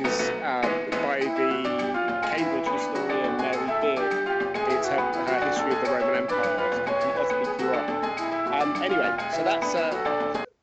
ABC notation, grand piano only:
X:1
M:4/4
L:1/8
Q:1/4=207
K:Emix
V:1 name="Grand piano"
[F,A,B,] [F,A,B,] z2 [E,G,B,] z [E,G,B,] z | z [Eee']2 [Ddd']2 [=F=f=f']2 [G,Gg] | [E,Ee]2 [B,Bb]2 [F,Ff] [D,Dd]2 [G,Gg]- | [G,Gg] [Eee']2 [Ddd']2 [=F=f=f']2 [G,Gg] |
[E,Ee]2 [B,Bb]2 [F,Ff] [D,Dd]2 [G,Gg]- | [G,Gg] [Eee']2 [Ddd']2 [=F=f=f']2 [G,Gg] | [E,Ee]2 [B,Bb]2 [F,Ff] [D,Dd]2 [G,Gg]- | [G,Gg] [Eee']2 [Ddd']2 [=F=f=f']2 [G,Gg] |
[E,Ee]2 [B,Bb]2 [F,Ff] [D,Dd]2 [G,Gg] |]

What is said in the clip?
is uh, by the Cambridge historian Mary Beard. It's her her history of the Roman Empire, SPQR Um, anyway, so that's uh,